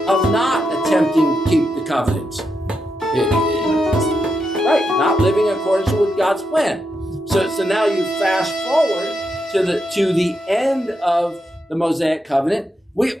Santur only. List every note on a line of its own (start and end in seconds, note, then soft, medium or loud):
0.00 0.23 E4 medium
0.00 2.52 G#4 medium
0.00 0.21 B4 medium
0.09 3.33 F#4 medium
0.23 0.31 E4 medium
0.31 0.37 E4 medium
0.38 0.46 E4 medium
0.46 0.53 E4 medium
0.54 0.62 E4 medium
0.62 0.69 E4 medium
0.69 0.90 E4 medium
0.84 1.23 D#4 medium
1.17 3.32 E4 medium
3.02 3.25 A4 loud
3.19 4.54 G#4 medium
3.33 3.69 E4 loud
3.63 4.00 D#4 medium
3.86 4.89 F#4 medium
3.94 5.05 E4 medium
4.54 7.58 G#4 medium
4.89 8.14 F#4 medium
5.05 7.29 E4 medium
7.30 11.49 E4 medium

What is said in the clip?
of not attempting to keep the covenant. It- it- Not trusting. Right, not living in accordance with God's plan. So, so now you fast forward to the to the end of the Mosaic covenant. We,